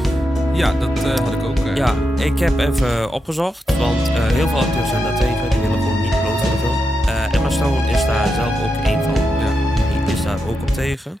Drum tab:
CC |------|---x--|x-----|------|
HH |xxxxxx|xxx---|-xxxxx|xxxxxx|
SD |---r--|--r---|---o--|--oo--|
BD |o-o--o|o-oo--|o-o--o|o-o--o|

CC |------|------|
HH |xxxxxx|xxxxxx|
SD |---o--|--oo--|
BD |o-o--o|o-o--o|